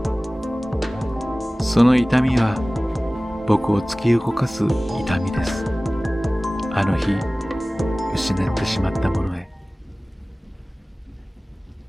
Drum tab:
CC |----------------|----------------|----------------|x---------------|
HH |x-x-x-x-x-x-x-o-|x-x-x-x-x-x-x-x-|----------------|x-x-x-x-x-x-x-x-|
CP |--------x-------|--------x-------|----------------|--------x-------|
SD |--------o-------|--------o-------|----------------|--------o-------|
BD |o------o--o-----|o------o--o-o-o-|----------------|o------o--o-o-o-|

CC |----------------|----------------|
HH |x-x-x-x-x-x-x-o-|x-x-x-x-x-x-x-x-|
CP |--------x-------|--------x-------|
SD |--------o----r--|--------o-------|
BD |o------o--o-----|o------o--o-o-o-|